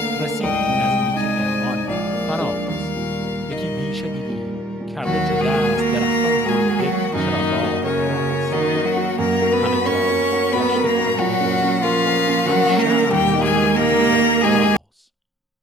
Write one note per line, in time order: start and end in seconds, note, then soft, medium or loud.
0.00 0.39 D2 medium
0.00 0.19 D3 medium
0.00 0.39 A#3 medium
0.00 0.45 A#3 medium
0.00 0.39 A#4 medium
0.00 0.45 A#4 medium
0.00 0.42 F5 loud
0.19 0.43 D3 soft
0.43 1.85 C2 medium
0.43 1.11 G#3 medium
0.43 1.11 D#5 medium
0.43 1.18 G5 loud
0.68 1.06 C3 medium
0.91 1.29 G#3 soft
1.15 1.87 G#3 medium
1.15 1.54 D#4 medium
1.15 1.88 D#5 medium
1.15 1.89 G#5 medium
1.39 1.78 C5 soft
1.63 1.88 D#4 soft
1.88 2.66 A#1 medium
1.88 2.70 G#3 medium
1.88 2.70 D5 soft
1.88 2.67 F5 medium
2.13 2.57 A#3 soft
2.40 2.65 D4 soft
2.40 2.65 G#4 soft
2.67 5.00 D#2 medium
2.67 3.49 G3 soft
2.67 3.48 A#4 medium
2.67 3.53 F5 medium
2.96 3.39 A#2 soft
3.23 3.66 A#3 soft
3.49 4.81 G3 medium
3.49 3.92 D#4 soft
3.49 4.81 A#4 soft
3.49 4.29 D#5 medium
3.77 4.18 G4 soft
4.03 4.44 D#4 soft
4.29 4.70 A#2 soft
4.55 4.95 A#3 soft
4.80 5.04 A#2 soft
5.03 5.28 D#2 medium
5.03 5.41 F#3 medium
5.03 5.42 F#4 medium
5.03 5.42 F#5 medium
5.29 5.50 A#3 soft
5.29 5.50 F#4 soft
5.29 5.50 A#4 medium
5.39 5.77 G#3 medium
5.39 5.76 G#4 medium
5.39 5.80 G#5 medium
5.53 5.74 A#3 soft
5.53 5.74 F#4 soft
5.53 5.75 A#4 medium
5.75 6.47 A#3 medium
5.75 5.98 A#3 soft
5.75 5.98 F#4 soft
5.75 6.47 A#4 medium
5.75 5.98 A#4 medium
5.75 6.51 A#5 loud
6.00 6.21 A#3 soft
6.00 6.21 F#4 soft
6.00 6.21 A#4 soft
6.24 6.44 A#3 soft
6.24 6.44 F#4 soft
6.24 6.44 A#4 soft
6.45 6.80 G#3 medium
6.45 6.66 A#3 soft
6.45 6.66 F#4 medium
6.45 6.81 G#4 medium
6.45 6.66 A#4 medium
6.49 6.82 G#5 medium
6.68 6.89 A#3 soft
6.68 6.89 F#4 soft
6.68 6.89 A#4 medium
6.78 7.12 F#3 medium
6.78 7.14 F#4 medium
6.78 7.14 F#5 medium
6.91 7.12 A#3 soft
6.91 7.12 F#4 soft
6.91 7.12 A#4 soft
7.13 7.37 F#2 medium
7.13 7.81 D#3 medium
7.13 7.82 D#4 medium
7.13 7.82 D#5 medium
7.38 7.58 A#3 soft
7.38 7.59 F#4 soft
7.38 7.59 A#4 soft
7.62 7.82 A#3 medium
7.62 7.82 F#4 soft
7.62 7.82 A#4 medium
7.83 8.50 C#3 medium
7.83 8.05 A#3 medium
7.83 8.54 C#4 medium
7.83 8.05 F#4 medium
7.83 8.05 A#4 medium
7.83 8.54 C#5 medium
8.07 8.27 A#3 soft
8.07 8.28 F#4 soft
8.07 8.28 A#4 medium
8.30 8.50 A#3 soft
8.30 8.50 F#4 soft
8.30 8.50 A#4 medium
8.51 8.85 D#3 medium
8.51 8.72 A#3 medium
8.51 8.87 D#4 medium
8.51 8.72 F#4 medium
8.51 8.73 A#4 medium
8.51 8.88 D#5 medium
8.74 8.94 A#3 soft
8.74 8.94 F#4 soft
8.74 8.95 A#4 medium
8.84 9.16 F#3 medium
8.84 9.18 F#4 medium
8.84 9.19 F#5 medium
8.96 9.16 A#3 medium
8.96 9.17 F#4 soft
8.96 9.17 A#4 medium
9.17 9.40 F#2 medium
9.17 9.54 A#3 medium
9.17 9.54 A#4 medium
9.17 9.54 A#5 medium
9.41 9.61 A#3 medium
9.41 9.61 F#4 medium
9.41 9.62 A#4 medium
9.52 9.87 B3 medium
9.52 9.87 B4 medium
9.52 9.88 B5 loud
9.63 9.84 A#3 medium
9.63 9.84 F#4 medium
9.63 9.84 A#4 medium
9.85 10.06 A#3 medium
9.85 10.55 C#4 medium
9.85 10.07 F#4 soft
9.85 10.07 A#4 medium
9.85 10.53 C#5 medium
9.85 10.54 C#6 loud
10.09 10.29 A#3 soft
10.09 10.29 F#4 soft
10.09 10.29 A#4 medium
10.31 10.51 A#3 medium
10.31 10.52 F#4 medium
10.31 10.52 A#4 soft
10.52 10.73 A#3 medium
10.52 10.86 B3 medium
10.52 10.73 F#4 medium
10.52 10.73 A#4 medium
10.52 10.87 B4 medium
10.52 10.85 B5 loud
10.75 10.94 A#3 medium
10.75 10.94 F#4 medium
10.75 10.95 A#4 medium
10.85 11.17 A#3 medium
10.85 11.17 A#4 medium
10.85 11.20 A#5 loud
10.97 11.16 A#3 medium
10.97 11.16 F#4 medium
10.97 11.17 A#4 medium
11.17 11.39 A#2 medium
11.17 11.84 F#3 medium
11.17 11.80 F#4 medium
11.17 11.85 F#5 loud
11.40 11.59 A#3 medium
11.40 11.59 C#4 soft
11.40 11.59 A#4 medium
11.62 11.81 A#3 medium
11.62 11.81 C#4 medium
11.62 11.81 A#4 medium
11.82 12.48 F3 loud
11.82 12.02 A#3 medium
11.82 12.02 C#4 medium
11.82 12.47 F4 medium
11.82 12.02 A#4 medium
11.82 12.49 F5 loud
12.05 12.24 A#3 medium
12.05 12.24 C#4 medium
12.05 12.24 A#4 medium
12.27 12.45 A#3 medium
12.27 12.45 C#4 medium
12.27 12.45 A#4 medium
12.45 12.79 F#3 medium
12.45 12.66 A#3 medium
12.45 12.66 C#4 medium
12.45 12.78 F#4 medium
12.45 12.66 A#4 medium
12.45 12.81 F#5 loud
12.69 12.87 A#3 medium
12.69 12.87 C#4 medium
12.69 12.88 A#4 medium
12.77 13.09 A#3 medium
12.77 13.10 A#4 medium
12.77 13.11 A#5 loud
12.90 13.09 A#3 medium
12.90 13.09 C#4 medium
12.90 13.09 A#4 medium
13.09 13.31 D#2 medium
13.09 13.42 G3 medium
13.09 13.43 G4 medium
13.09 13.43 G5 loud
13.32 13.52 A#3 medium
13.32 13.52 D#4 medium
13.32 13.52 G4 medium
13.42 13.77 G#3 medium
13.42 13.74 G#4 loud
13.42 13.78 G#5 loud
13.54 13.74 A#3 medium
13.54 13.74 D#4 medium
13.54 13.74 G4 medium
13.75 14.44 A#3 loud
13.75 13.96 A#3 medium
13.75 13.96 D#4 medium
13.75 13.96 G4 medium
13.75 14.43 A#4 loud
13.75 14.45 A#5 loud
13.99 14.18 A#3 medium
13.99 14.18 D#4 medium
13.99 14.19 G4 medium
14.21 14.40 A#3 medium
14.21 14.40 D#4 medium
14.21 14.40 G4 medium
14.42 14.76 G#3 loud
14.42 14.62 A#3 medium
14.42 14.62 D#4 medium
14.42 14.62 G4 medium
14.42 14.76 G#4 loud
14.42 14.77 G#5 loud
14.64 14.77 A#3 medium
14.64 14.77 D#4 medium
14.64 14.77 G4 medium